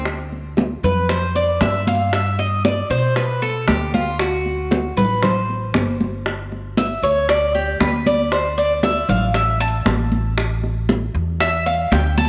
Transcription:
Already playing: D2
0.05 high bongo, high conga
0.32 high conga
0.57 high bongo, high conga
0.83 F2 B4, high conga, low conga
1.09 C5, high bongo, high conga
1.35 D5, high conga
1.61 G2 E5, high bongo, low bongo, high conga
1.87 F5, high conga
2.13 E5, high bongo, high conga
2.39 D#5, high bongo, high conga
2.65 D5, high bongo, high conga
2.90 B2 C5, high bongo, high conga
3.16 B4, high bongo, high conga
3.42 A4, high conga
3.68 D2 G4, high bongo, low bongo, high conga
3.94 F4, high bongo, high conga
4.19 F#4, high bongo, high conga
4.46 high conga
4.71 high bongo, high conga
4.97 A1 B4, high conga, low conga
5.23 C5, high bongo, high conga, low conga
5.50 high conga
5.74 G1, high bongo, low bongo, high conga
6.01 high conga
6.26 high bongo, high conga
6.52 high bongo, high conga
6.77 E5, high bongo, high conga
7.03 D2 C#5, high bongo, high conga
7.29 D5, high bongo, high conga
7.55 G4, high conga
7.80 D2 B4, high bongo, low bongo, high conga
8.06 D5, high bongo, high conga
8.32 C5, high bongo, high conga
8.58 D5, high conga
8.83 E5, high bongo, high conga
9.09 A1 F5, high conga, low conga
9.34 E5, high bongo, high conga
9.60 A5, high conga
9.86 A1, high bongo, low bongo, high conga
10.12 high conga
10.38 high bongo, high conga
10.63 high bongo, high conga
10.89 high bongo, high conga
11.15 E2, high bongo, high conga
11.40 E5, high bongo, high conga
11.66 F5, high conga
11.92 D2 G5, high bongo, low bongo, high conga
12.18 A5, high bongo, high conga

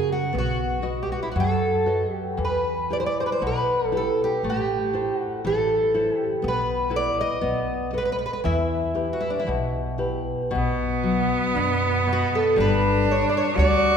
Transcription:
Already playing: C#3 C#4 F#4 G#4 A#4
0.12 F#4
0.33 B1 B3
0.38 F#4
0.82 F#4 B4 D#5
1.03 G4
1.12 F#4
1.23 E4
1.32 F#2 F#4
1.36 F#3
1.40 A4
1.86 F#4 B4 D#5
2.13 G4
2.37 E2 E3
2.44 B4
2.90 E4 G4 B4 D5
3.00 C5
3.06 D5
3.20 C5
3.26 B4
3.32 C5
3.42 B1 B2
3.47 B4
3.92 E4 G4 B4
3.97 A4
4.24 G4
4.43 A1 A3
4.50 G4
4.93 E4 A4 C5
5.17 F#4
5.45 A1 E3 A4
5.94 E4 A4 C5
6.17 G4
6.42 B1 B3
6.48 B4
6.90 E4 A4 B4
6.96 D5
7.21 D#5
7.41 B1 B3
7.93 A4 B4 D#5
7.98 B4
8.05 B4
8.12 B4
8.19 B4
8.26 B4
8.33 B4
8.44 E2 E3 E4
8.95 E4 G4 B4
9.13 F#4
9.20 E4
9.30 D4
9.40 E4
9.47 B1 B2
9.98 E4 G4 B4
10.51 B2 B3
10.55 B1
11.03 F#3
11.55 F#2 D4
12.07 B2
12.13 F#4
12.35 A4
12.56 G1 G3 D4
12.60 B4
13.05 D4
13.11 C#5
13.29 D5
13.37 C#5
13.55 D2 G3 F#4 D5

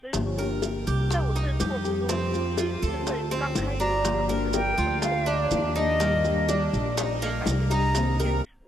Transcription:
0.13 G1 D3 F3 A#3 D4 G4, high bongo, maracas
0.38 F3 A#3 D4 G4 A#4, high bongo, maracas
0.62 F3 A#3 D4 G4, high bongo, maracas
0.87 C2 G4, maracas
1.11 muted nylon-string guitar stroke, high bongo, maracas
1.36 D#4, high bongo, maracas
1.60 F2 D#3 G3 C4 G4, high bongo, low bongo, maracas
1.84 D#3 G3 C4 G4, high bongo, maracas
2.08 C3 F3 A3 C4 F4, high bongo, maracas
2.33 F3 A3 C4 F4, high bongo, maracas
2.57 F3 A3 C4 F4, high bongo, maracas
2.82 D2 A4, maracas
3.07 muted nylon-string guitar stroke, high bongo, maracas
3.31 C4, high bongo, maracas
3.55 G1 D3 A3 C4 F#4, high bongo, low bongo, maracas
3.79 A3 C4 D4 F#4 A#5, high bongo, maracas
4.04 D3 F3 A#3 D4 G4, high bongo, maracas
4.28 F3 A#3 D4 G4 A#4, high bongo, maracas
4.53 F3 A#3 D4 G4 G5, high bongo, maracas
4.78 D2 F4, maracas
5.02 F5, muted nylon-string guitar stroke, high bongo, maracas
5.26 D4, high bongo, maracas
5.50 D#2 F3 A#3 D4 G4, high bongo, low bongo, maracas
5.75 F3 A#3 D4 D#4 G4 D#5, high bongo, maracas
5.99 D#3 G3 A#3 D4 G4, high bongo, maracas
6.24 G3 D4 G4, high bongo, maracas
6.48 D#3 G3 D4 G4, high bongo, maracas
6.73 A#1, maracas
6.97 D#4, muted nylon-string guitar stroke, high bongo, maracas
7.22 A#3, high bongo, maracas
7.46 C2 D#3 G3 D4 G4, high bongo, low bongo, maracas
7.70 G3 D4 D#4 G4 A#5, high bongo, maracas
7.95 C3 D#3 A#3 C4 G4, high bongo, maracas
8.19 D#3 A#3 C4 G4 A#4, high bongo, maracas

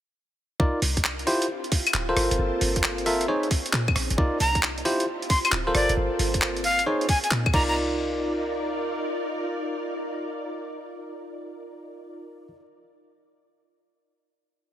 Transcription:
0.60 C2 D#4 F4 A#4 D5, kick
0.82 C2, open hi-hat
0.97 kick, closed hi-hat
1.04 clap
1.19 closed hi-hat
1.27 C4 E4 F4 G4 C5, open hi-hat
1.42 closed hi-hat
1.64 closed hi-hat
1.72 kick, open hi-hat
1.87 closed hi-hat, claves
1.94 D1, clap, closed hi-hat
2.09 F4 A4 A#4 C5
2.16 G1 A#3 A5, cross-stick, open hi-hat
2.31 F1, closed hi-hat
2.39 G1
2.61 G1, open hi-hat
2.76 kick, closed hi-hat
2.84 clap
2.98 closed hi-hat
3.06 F4 A4 A#4 E5, open hi-hat
3.21 closed hi-hat
3.28 C#4 D#4 G#4 C5 C#5
3.43 closed hi-hat
3.51 kick, open hi-hat
3.66 closed hi-hat
3.73 A#2, clap, closed hi-hat
3.88 kick, claves
3.96 A#1, cross-stick, open hi-hat
4.10 G#1, closed hi-hat
4.18 C2 D#4 F4 A#4 D5, kick
4.40 C2 A#5, open hi-hat
4.55 kick, closed hi-hat
4.63 clap
4.78 closed hi-hat
4.85 C4 E4 F4 G4 C5, open hi-hat
5.00 closed hi-hat
5.22 closed hi-hat
5.30 C6, kick, open hi-hat
5.45 C6, closed hi-hat, claves
5.52 D1, clap, closed hi-hat
5.67 F4 A4 A#4 C5
5.75 G1 A#3 C4 D5 A5, cross-stick, open hi-hat
5.89 F1, closed hi-hat
5.97 G1
6.19 G1, open hi-hat
6.34 kick, closed hi-hat
6.42 clap
6.57 closed hi-hat
6.64 F5, open hi-hat
6.79 closed hi-hat
6.86 D#4 G#4 C5 C#5
7.01 closed hi-hat
7.09 G#5, kick, cross-stick, open hi-hat
7.24 G#5, closed hi-hat
7.31 A#2, clap, closed hi-hat
7.46 kick, claves
7.54 C2 D#4 F4 A#4 D5 A#5, kick, crash
7.69 A#5

